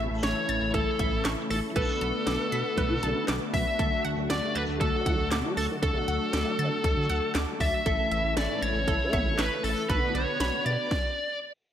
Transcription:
Already playing: C#3 E3 A3 C#4 E4 A4
0.00 E5
0.11 A1
0.23 A1 C#5 C#6, snare, closed hi-hat
0.49 A1 A6, closed hi-hat
0.62 A1
0.74 A1 A4, kick, closed hi-hat
0.99 A1 E5, kick, closed hi-hat
1.12 A1
1.25 A1 C#6, snare, clap, closed hi-hat
1.51 A1 A4 A6, open hi-hat
1.76 B1 D3 B3 D4 F#4 A4 B4, kick, closed hi-hat
2.01 B1 A5, closed hi-hat
2.27 B1 D6, snare, closed hi-hat
2.52 B2 B6, closed hi-hat
2.77 B1 B4, kick, closed hi-hat
2.91 B2
3.03 B1 A5, closed hi-hat
3.28 B1 D6, snare, clap, closed hi-hat
3.54 B1 E5 B6, kick, open hi-hat
3.79 D2 F#3 A3 D4 F#4 A4, kick, closed hi-hat
4.04 D2 F#5, closed hi-hat
4.17 D2
4.30 D2 D5 D6, snare, closed hi-hat
4.55 D2 B4 A6, closed hi-hat
4.68 D2
4.80 D2 A4, kick, closed hi-hat
5.06 D2 F#5, kick, closed hi-hat
5.19 D2
5.32 D2 D6, snare, clap, closed hi-hat
5.57 D2 A4 A6, open hi-hat
5.83 D2 A4, kick, closed hi-hat
6.08 D2 F#5, closed hi-hat
6.33 D2 D6, snare, closed hi-hat
6.59 D3 A6, closed hi-hat
6.84 D2 A4, kick, closed hi-hat
6.97 D3
7.10 D2 F#5, closed hi-hat
7.35 D2 D6, snare, clap, closed hi-hat
7.60 D2 E5 A6, kick, open hi-hat
7.86 A1 C#3 E3 A3 C#4 E4 A4, kick, closed hi-hat
8.11 A1 E5, closed hi-hat
8.24 A1
8.37 A1 D5 C#6, snare, closed hi-hat
8.62 A1 C#5 A6, closed hi-hat
8.75 A1
8.88 A1 A4, kick, closed hi-hat
9.13 A1 C#5 E5, kick, closed hi-hat
9.26 A1
9.39 A1 B4 C#6, snare, clap, closed hi-hat
9.64 A1 A4 A6, open hi-hat
9.89 B1 D3 B3 D4 F#4 A4 B4, kick, closed hi-hat
10.15 B1 C#5 D5, closed hi-hat
10.40 B1 B5, snare, closed hi-hat
10.66 B2 D5 A6, closed hi-hat
10.91 kick, snare

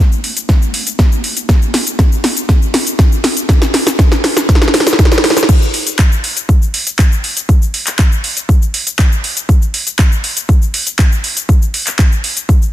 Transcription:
0.12 cabasa
0.24 open hi-hat
0.37 closed hi-hat, cabasa
0.49 kick, snare, closed hi-hat, cabasa
0.62 cabasa
0.74 open hi-hat
0.87 closed hi-hat, cabasa
0.99 kick, snare, closed hi-hat, cabasa
1.12 cabasa
1.24 open hi-hat
1.37 closed hi-hat, cabasa
1.49 kick, snare, closed hi-hat, cabasa
1.62 cabasa
1.74 snare, open hi-hat
1.87 closed hi-hat, cabasa
1.99 kick, snare, closed hi-hat, cabasa
2.12 cabasa
2.24 snare, open hi-hat
2.37 closed hi-hat, cabasa
2.49 kick, snare, closed hi-hat, cabasa
2.62 cabasa
2.74 snare, open hi-hat
2.87 closed hi-hat, cabasa
2.99 kick, snare, closed hi-hat, cabasa
3.12 cabasa
3.24 snare, open hi-hat
3.37 closed hi-hat, cabasa
3.49 kick, snare, closed hi-hat, cabasa
3.62 snare, cabasa
3.74 snare, open hi-hat
3.87 snare, closed hi-hat, cabasa
3.99 kick, snare, closed hi-hat, cabasa
4.12 snare, cabasa
4.24 snare, open hi-hat
4.37 snare, closed hi-hat, cabasa
4.49 kick, snare, closed hi-hat, cabasa
4.55 snare
4.62 snare, cabasa
4.68 snare
4.74 snare, open hi-hat
4.80 snare
4.87 snare, closed hi-hat, cabasa
4.93 snare
4.99 kick, snare, closed hi-hat, cabasa
5.05 snare
5.12 snare, cabasa
5.18 snare
5.24 snare, open hi-hat
5.30 snare
5.37 snare, closed hi-hat, cabasa
5.43 snare
5.49 kick, closed hi-hat, crash, cabasa
5.62 cabasa
5.74 open hi-hat
5.87 closed hi-hat, cabasa
5.99 kick, clap, closed hi-hat, cabasa
6.12 cabasa
6.24 open hi-hat
6.37 closed hi-hat, cabasa
6.49 kick, closed hi-hat, cabasa
6.62 cabasa
6.74 open hi-hat
6.87 closed hi-hat, cabasa
6.99 kick, clap, closed hi-hat, cabasa
7.12 cabasa
7.24 open hi-hat
7.37 closed hi-hat, cabasa
7.49 kick, closed hi-hat, cabasa
7.62 cabasa
7.74 open hi-hat
7.87 clap, closed hi-hat, cabasa
7.99 kick, clap, closed hi-hat, cabasa
8.12 cabasa
8.24 open hi-hat
8.37 closed hi-hat, cabasa
8.49 kick, closed hi-hat, cabasa
8.62 cabasa
8.74 open hi-hat
8.87 closed hi-hat, cabasa
8.99 kick, clap, closed hi-hat, cabasa
9.12 cabasa
9.24 open hi-hat
9.37 closed hi-hat, cabasa
9.49 kick, closed hi-hat, cabasa
9.62 cabasa
9.74 open hi-hat
9.87 closed hi-hat, cabasa
9.99 kick, clap, closed hi-hat, cabasa
10.12 cabasa
10.24 open hi-hat
10.37 closed hi-hat, cabasa
10.49 kick, closed hi-hat, cabasa
10.62 cabasa
10.74 open hi-hat
10.87 closed hi-hat, cabasa
10.99 kick, clap, closed hi-hat, cabasa
11.12 cabasa
11.24 open hi-hat
11.37 closed hi-hat, cabasa
11.49 kick, closed hi-hat, cabasa
11.62 cabasa
11.74 open hi-hat
11.87 clap, closed hi-hat, cabasa
11.99 kick, clap, closed hi-hat, cabasa
12.12 cabasa
12.24 open hi-hat
12.37 closed hi-hat, cabasa
12.49 kick, closed hi-hat, cabasa
12.62 cabasa

